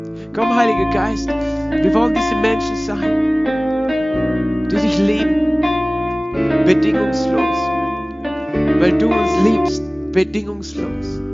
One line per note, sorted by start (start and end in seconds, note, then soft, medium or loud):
0.42 1.29 F4 medium
1.28 1.72 D4 medium
1.72 2.16 D#4 medium
2.16 3.03 F4 medium
3.02 3.45 D#4 medium
3.46 3.88 C4 medium
3.89 4.76 D#4 medium
4.76 5.19 D4 medium
5.19 5.63 D#4 medium
5.63 6.50 F4 medium
6.50 6.94 D#4 medium
6.94 7.38 C4 medium
7.38 8.25 F4 medium
8.25 8.67 D4 medium
8.68 9.11 D#4 medium
9.11 9.68 F4 medium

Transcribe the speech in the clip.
Komm, Heiliger Geist, wir wollen diese Menschen sein, die dich lieben, bedingungslos, weil du uns liebst, bedingungslos.